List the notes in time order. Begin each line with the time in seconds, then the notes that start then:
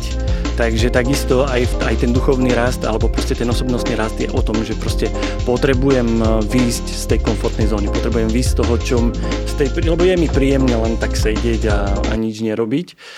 Already playing: A#3 D#4 F4 G#4 C5
0.10 A#1 C4, closed hi-hat, cabasa
0.20 closed hi-hat, cabasa
0.28 F3, kick, snare, closed hi-hat
0.45 snare, closed hi-hat, cabasa
0.54 cabasa
0.62 F4, closed hi-hat, open hi-hat
0.71 cabasa
0.78 A#1 A#3 D#4 F4 G#4 C5, kick, closed hi-hat, cabasa
0.95 kick, closed hi-hat
1.04 A#3 D#4 F4 G#4 C5, closed hi-hat, cabasa
1.13 C4, snare, closed hi-hat, cabasa
1.22 closed hi-hat
1.30 G#1 F3, closed hi-hat, open hi-hat, cabasa
1.39 closed hi-hat
1.47 snare, closed hi-hat, cabasa
1.51 snare, closed hi-hat
1.56 snare, closed hi-hat, cabasa
1.60 snare, closed hi-hat
1.64 F1 F4, kick, snare, closed hi-hat
1.72 A#3 D#4 F4 G#4 D5, closed hi-hat
1.81 C2 F4, snare, closed hi-hat, cabasa
1.90 snare, closed hi-hat, cabasa
1.98 A#1, closed hi-hat, open hi-hat, cabasa
2.07 closed hi-hat, cabasa
2.15 F1 G#3 D#4 F4 G4 C5, kick, closed hi-hat, cabasa
2.32 closed hi-hat
2.40 G#3 D#4 F4 G4 C5, cabasa
2.49 C4, snare, closed hi-hat, cabasa
2.67 F3, kick, closed hi-hat, open hi-hat, cabasa
2.83 closed hi-hat, cabasa
2.93 closed hi-hat, cabasa
3.01 A#1 F4, kick, closed hi-hat
3.17 F4, snare, closed hi-hat, cabasa
3.27 snare, cabasa
3.34 D#1, closed hi-hat, open hi-hat
3.44 snare, cabasa
3.51 G#3 C4 D#4 F4 G4 C5, kick, closed hi-hat, cabasa
3.69 F3, closed hi-hat
3.76 G#3 D#4 F4 G4 C5, cabasa
3.85 snare, closed hi-hat, cabasa
3.95 closed hi-hat
4.02 F4, closed hi-hat, open hi-hat, cabasa
4.12 closed hi-hat
4.20 F4, closed hi-hat, cabasa
4.29 closed hi-hat, cabasa
4.37 kick, closed hi-hat
4.46 closed hi-hat
4.54 C4, snare, closed hi-hat, cabasa
4.63 cabasa
4.71 F1 F3, closed hi-hat, open hi-hat
4.80 snare, cabasa
4.87 F1 G#3 D#4 F4 G4 C5, kick, closed hi-hat, cabasa
5.05 F4, closed hi-hat
5.13 G#3 D#4 F4 G4 C5, cabasa
5.22 F4, snare, closed hi-hat, cabasa
5.39 kick, closed hi-hat, open hi-hat, cabasa
5.56 F1 C4, closed hi-hat, cabasa
5.65 closed hi-hat, cabasa
5.73 F3, kick, closed hi-hat
5.90 snare, closed hi-hat, cabasa
5.99 snare, cabasa
6.07 F4, closed hi-hat, open hi-hat
6.16 snare, cabasa
6.24 F1 G#3 D#4 F4 G4 C5, kick, closed hi-hat, cabasa
6.41 closed hi-hat
6.49 G#3 D#4 F4 G4 C5, cabasa
6.58 C4, snare, closed hi-hat, cabasa
6.67 closed hi-hat
6.74 D#1 F3, closed hi-hat, open hi-hat, cabasa
6.85 closed hi-hat
6.93 closed hi-hat, cabasa
7.01 closed hi-hat, cabasa
7.10 C2 F4, kick, closed hi-hat
7.19 closed hi-hat
7.27 G1 F4, snare, closed hi-hat, cabasa
7.36 snare, cabasa
7.43 F1, snare, closed hi-hat, open hi-hat
7.53 snare, cabasa
7.60 A#1 A#3 D#4 F4 G#4 C5, kick, closed hi-hat, cabasa
7.78 C5, closed hi-hat
7.85 A#3 D#4 F4 G#4 C5, cabasa
7.95 C4, snare, closed hi-hat, cabasa
8.12 F3, kick, closed hi-hat, open hi-hat, cabasa
8.29 closed hi-hat, cabasa
8.38 closed hi-hat, cabasa
8.46 D#2 F4, kick, closed hi-hat
8.63 F4, snare, closed hi-hat, cabasa
8.72 snare, cabasa
8.80 G#1 C5, closed hi-hat, open hi-hat
8.89 snare, cabasa
8.97 A#3 C4 D#4 F4 G#4 C5, kick, closed hi-hat, cabasa
9.14 F3, closed hi-hat
9.22 A#3 D#4 F4 G#4 C5, cabasa
9.30 snare, closed hi-hat, cabasa
9.40 closed hi-hat
9.48 F4, closed hi-hat, open hi-hat, cabasa
9.58 closed hi-hat
9.65 F4, closed hi-hat, cabasa
9.74 closed hi-hat, cabasa
9.83 C5, kick, closed hi-hat
9.91 closed hi-hat
10.00 C4, snare, closed hi-hat, cabasa
10.09 cabasa
10.17 A#1 F3, closed hi-hat, open hi-hat
10.25 snare, cabasa
10.33 A#1 A#3 D#4 F4 G#4 C5, kick, closed hi-hat, cabasa
10.51 F4, closed hi-hat
10.58 A#3 D#4 F4 G#4 C5, cabasa
10.68 F4, snare, closed hi-hat, cabasa
10.85 C5, kick, closed hi-hat, open hi-hat, cabasa
11.02 A#1 C4, closed hi-hat, cabasa
11.11 closed hi-hat, cabasa
11.19 F3, kick, closed hi-hat
11.35 snare, closed hi-hat, cabasa
11.45 snare, cabasa
11.53 F4, closed hi-hat, open hi-hat
11.61 snare, cabasa
11.69 A#1 A#3 D#4 F4 G#4 C5, kick, closed hi-hat, cabasa
11.87 C5, kick, closed hi-hat
11.94 A#3 D#4 F4 G#4 C5, closed hi-hat, cabasa
12.04 C4, snare, closed hi-hat, cabasa
12.13 closed hi-hat